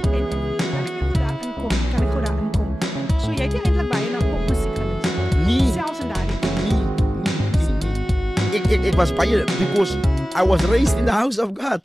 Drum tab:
HH |x-x-x-x-xxx-x-x-|x-x-x-x-xxx-x-x-|x-x-x-x-xxxxx-x-|x-x-x-x-xxx-x-x-|
SD |----o-------o---|----o-------o---|----o-------oooo|----o-------o---|
BD |o-------o-----o-|--o---o---o---o-|o-----o-o-------|o-o---o---o---o-|

HH |x-x-x-x-xxx-x-x-|
SD |----o-------o---|
BD |o-------o-----o-|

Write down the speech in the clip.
En en kan ek net gou daar inkom? Kan ek gou daar inkom? So jy het nie eintlik baie na popmusiek geluister nie. Nee. Selfs in daardie tyd. Nee, nee, Awesome. nee, nee. Ek ek ek was baie because I was raised in the house of God.